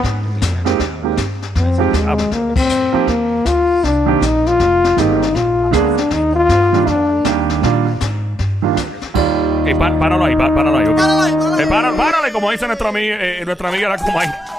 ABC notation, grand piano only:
X:1
M:4/4
L:1/8
Q:"Swing" 1/4=158
K:Eb
V:1 name="Grand piano"
z3 [A,B,CEG] z [A,B,CEG] z2 | z [F,A,CEG] z4 z [F,B,CEG] | z4 z [E,B,CDG] z2 | z2 [E,A,B,CG] z3 [D,A,B,_CA] z |
z3 [E,G,B,DF] z2 [E,G,B,DG]2 | [E,G,B,DF] z4 [E,G,B,DF] z2 | [E,,E,G,Fd]8- | [E,,E,G,Fd]8 |]